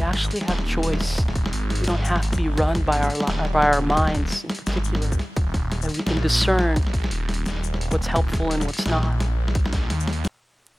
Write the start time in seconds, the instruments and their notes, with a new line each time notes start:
Already playing: detuned saw bass G#1
0.13 snare, closed hi-hat
0.24 shaker
0.31 closed hi-hat
0.36 closed hi-hat
0.41 snare
0.48 detuned saw bass D#1, snare, closed hi-hat
0.59 snare
0.83 closed hi-hat
0.93 snare
1.01 snare
1.18 kick, closed hi-hat
1.28 snare
1.35 kick, closed hi-hat
1.46 snare
1.53 detuned saw bass G#1, closed hi-hat
1.70 snare, closed hi-hat
1.75 closed hi-hat
1.84 snare, closed hi-hat, shaker
2.05 shaker
2.16 snare
2.23 closed hi-hat
2.33 kick, snare, shaker
2.58 detuned saw bass G#1, kick, snare, closed hi-hat
2.75 kick, snare, closed hi-hat
2.92 closed hi-hat
3.03 snare, shaker
3.10 closed hi-hat
3.15 closed hi-hat
3.20 snare
3.27 detuned saw bass D#1, snare, closed hi-hat
3.45 snare
3.62 snare
3.73 closed hi-hat
3.90 snare
3.97 kick, closed hi-hat
4.07 snare
4.14 kick, closed hi-hat
4.32 snare, closed hi-hat
4.50 snare, closed hi-hat
4.55 closed hi-hat
4.67 detuned saw bass G#1, snare, closed hi-hat, shaker
4.77 snare
4.84 shaker
4.95 snare
5.02 closed hi-hat
5.12 kick, shaker
5.19 snare, closed hi-hat
5.36 detuned saw bass D#1, kick, closed hi-hat
5.54 kick, snare, closed hi-hat
5.72 snare, closed hi-hat
5.82 shaker
5.89 closed hi-hat
5.94 closed hi-hat
5.99 snare
6.06 detuned saw bass A#1, snare, closed hi-hat
6.17 snare
6.41 snare, closed hi-hat
6.59 snare
6.76 kick, closed hi-hat
6.87 snare
6.94 kick, closed hi-hat
7.04 snare
7.11 detuned saw bass D#1, closed hi-hat
7.29 snare, closed hi-hat
7.34 closed hi-hat
7.46 snare, closed hi-hat, shaker
7.64 shaker
7.74 snare
7.81 closed hi-hat
7.91 kick, snare, shaker
8.16 detuned saw bass D#1, kick, snare, closed hi-hat
8.33 kick, snare, closed hi-hat
8.51 closed hi-hat
8.61 snare, shaker
8.68 closed hi-hat
8.73 closed hi-hat
8.79 snare
8.86 detuned saw bass A#1, snare, closed hi-hat
9.03 snare
9.20 snare, closed hi-hat
9.48 snare
9.55 kick, closed hi-hat
9.66 snare
9.73 kick, snare, closed hi-hat
9.90 detuned saw bass D#2, snare, closed hi-hat
10.00 shaker
10.08 snare, closed hi-hat
10.13 closed hi-hat